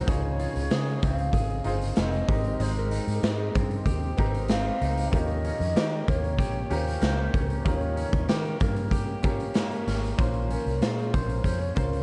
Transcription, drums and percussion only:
0.08 kick, closed hi-hat
0.40 closed hi-hat
0.56 closed hi-hat
0.71 snare, closed hi-hat
0.87 closed hi-hat
1.02 kick, closed hi-hat
1.18 closed hi-hat
1.33 kick, closed hi-hat
1.50 closed hi-hat
1.64 closed hi-hat
1.82 closed hi-hat
1.96 snare, closed hi-hat
2.13 closed hi-hat
2.29 kick, open hi-hat
2.45 closed hi-hat
2.60 closed hi-hat
2.91 closed hi-hat
3.08 closed hi-hat
3.23 snare, closed hi-hat
3.55 kick, closed hi-hat
3.71 closed hi-hat
3.86 kick, closed hi-hat
4.03 closed hi-hat
4.18 kick, closed hi-hat
4.34 closed hi-hat
4.48 snare, closed hi-hat
4.82 closed hi-hat
4.97 closed hi-hat
5.13 kick, closed hi-hat
5.28 closed hi-hat
5.45 closed hi-hat
5.61 closed hi-hat
5.76 snare, closed hi-hat
6.08 kick, closed hi-hat
6.24 closed hi-hat
6.39 kick, closed hi-hat
6.71 closed hi-hat
6.88 closed hi-hat
7.01 snare, closed hi-hat
7.34 kick, closed hi-hat
7.50 closed hi-hat
7.66 kick, closed hi-hat
7.81 closed hi-hat
7.97 closed hi-hat
8.13 kick, closed hi-hat
8.29 snare, closed hi-hat
8.45 closed hi-hat
8.60 kick, closed hi-hat
8.76 closed hi-hat
8.91 kick, closed hi-hat
9.23 kick, closed hi-hat
9.40 closed hi-hat
9.54 snare, closed hi-hat
9.72 closed hi-hat
9.88 snare, closed hi-hat
10.03 closed hi-hat
10.19 kick, closed hi-hat
10.34 closed hi-hat
10.50 closed hi-hat
10.67 closed hi-hat
10.82 snare, closed hi-hat
10.98 closed hi-hat
11.14 kick, closed hi-hat
11.29 closed hi-hat
11.44 kick, closed hi-hat
11.61 closed hi-hat
11.76 kick, closed hi-hat
11.93 closed hi-hat

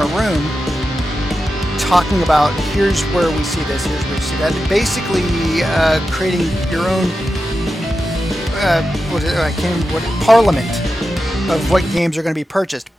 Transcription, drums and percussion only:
0.03 snare, crash
0.19 kick
0.35 kick, crash
0.67 snare, crash
0.83 kick
0.98 kick, crash
1.31 snare, crash
1.47 kick
1.62 kick, crash
1.94 snare, crash
2.10 kick
2.26 kick, crash
2.58 snare, crash
2.74 kick
2.90 kick, crash
3.22 snare, crash
3.38 kick
3.53 kick, crash
3.85 snare, crash
4.02 kick
4.18 kick, crash
4.50 snare, crash
4.65 kick
4.81 kick, crash
5.14 snare, crash
5.29 kick
5.45 kick, snare
5.61 high tom
5.76 mid tom
5.92 floor tom
6.08 kick, open hi-hat
6.40 snare, open hi-hat
6.64 kick
6.72 kick, open hi-hat
7.04 snare, open hi-hat
7.27 kick
7.35 kick, open hi-hat
7.67 snare, open hi-hat
7.91 kick
7.98 kick, open hi-hat
8.30 snare, open hi-hat
8.47 kick, crash
8.94 snare, open hi-hat
9.18 kick
9.26 kick, open hi-hat
9.58 snare, open hi-hat
9.82 kick
9.89 kick, open hi-hat
10.21 snare, open hi-hat
10.45 kick
10.53 kick, open hi-hat
10.85 snare
11.01 snare
11.16 kick, splash, crash
11.48 snare, open hi-hat
11.72 kick
11.80 kick, open hi-hat

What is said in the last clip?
a room talking about here's where we see this, here's where you see that. Basically, uh, creating your own. Uh, what, I can't even what parliament of what games are going to be purchased.